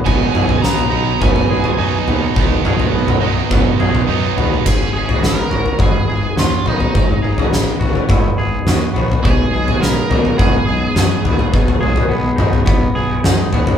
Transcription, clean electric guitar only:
X:1
M:4/4
L:1/8
Q:1/4=105
K:G#m
V:1 name="Clean electric guitar"
B,, G B, D B, G D B, | B,, G B, D B, G D B, | G,, G B, F B, G F B, | G,, G B, F B, G F B, |
B,, G B, D B, G D B, | B,, G B, D B, G D B, |]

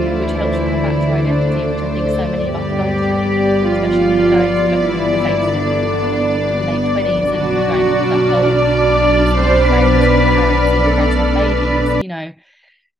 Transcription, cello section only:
X:1
M:4/4
L:1/8
Q:1/4=100
K:Gmix
V:1 name="Cello section"
E4 D2 z2 | G4 F4 | E2 D4- D z | ^F4 d3 c |
B4 A2 B2 |]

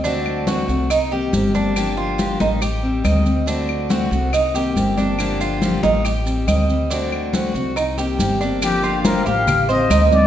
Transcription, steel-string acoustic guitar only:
X:1
M:4/4
L:1/8
Q:1/4=140
K:Gm
V:1 name="Steel-string acoustic guitar"
[D,A,C^F]2 [D,A,CF] [A,CF] z [E,B,CG] [E,B,CG] [B,CG] | [D,F,B,DG]2 [D,F,B,DG] [B,DG] z [G,C] [E,G,C] [G,C] | [D,A,C^F]2 [D,A,CF] [A,CF] z [E,B,CG] [E,B,CG] [B,CG] | [D,F,B,DG]2 [D,F,B,DG] [B,DG] z [G,C] [E,G,C] [G,C] |
[D,A,C^F]2 [D,A,CF] [A,CF] z [E,B,CG] [E,B,CG] [B,CG] | [D,F,B,DG]2 [D,F,B,DG] [B,DG] z [G,C] [E,G,C] [G,C] |]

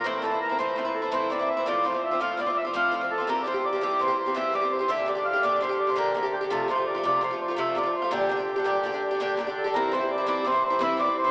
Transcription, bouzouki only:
X:1
M:9/8
L:1/16
Q:3/8=111
K:Cmix
V:1 name="Bouzouki"
[A,,E,CE]2 [A,,E,CE] [E,CE]2 [E,CE] [A,,E,CE]2 [A,,E,CE] [E,CE]2 [E,CE] [A,,E,CE]2 [A,,E,CE] [E,CE]2 [E,CE] | [A,,F,CF]2 [A,,F,CF] [F,CF]2 [F,CF] [A,,F,CF]2 [A,,F,CF] [F,CF]2 [F,CF] [A,,F,CF]2 [A,,F,CF] [F,CF]2 [F,CF] | [G,,E,CG]2 [G,,E,CG] [E,CG]2 [E,CG] [G,,E,CG]2 [G,,E,CG] [E,CG]2 [E,CG] [G,,E,CG]2 [G,,E,CG] [E,CG]2 [E,CG] | [B,,D,DG]2 [B,,D,DG] [D,DG]2 [D,DG] [B,,D,DG]2 [B,,D,DG] [D,DG]2 [D,DG] [B,,D,DG]2 [B,,D,DG] [D,DG]2 [D,DG] |
[C,F,A,F]2 [C,F,A,F] [F,A,F]2 [F,A,F] [C,F,A,F]2 [C,F,A,F] [F,A,F]2 [F,A,F] [C,F,A,F]2 [C,F,A,F] [F,A,F]2 [F,A,F] | [B,,D,DG]2 [B,,D,DG] [D,DG]2 [D,DG] [B,,D,DG]2 [B,,D,DG] [D,DG]2 [D,DG] [B,,D,DG]2 [B,,D,DG] [D,DG]2 [D,DG] | [G,,E,CE]2 [G,,E,CE] [E,CE]2 [E,CE] [G,,E,CE]2 [G,,E,CE] [E,CE]2 [E,CE] [G,,E,CE]2 [G,,E,CE] [E,CE]2 [CE] |]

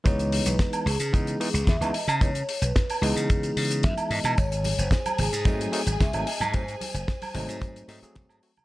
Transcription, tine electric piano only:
X:1
M:4/4
L:1/16
Q:1/4=111
K:C#m
V:1 name="Tine electric piano"
[E,G,B,D]6 z2 [E,G,B,D]2 [E,G,B,D] z2 [E,G,B,D] z2 | [E,G,B,D] z4 z [E,G,B,D]8- [E,G,B,D]2 | z8 [F,A,^B,D]2 [F,A,B,D] z2 [F,A,B,D] z2 | [F,A,^B,D] z4 z [F,A,B,D]4 [F,A,B,D] [F,A,B,G]3 [F,A,B,F] z |]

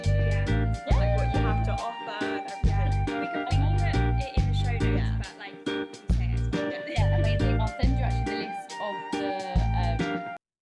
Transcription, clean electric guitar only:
X:1
M:4/4
L:1/16
Q:"Swing 16ths" 1/4=69
K:Gm
V:1 name="Clean electric guitar"
z2 [DGB] z3 [DGB] z3 [DGB] z3 [DGB] [DGB] | z2 [DGB] z3 [DGB] z3 [DGB] z3 [DGB] z | z2 [DGB] z3 [DGB] z3 [DGB] z3 [DGB] z |]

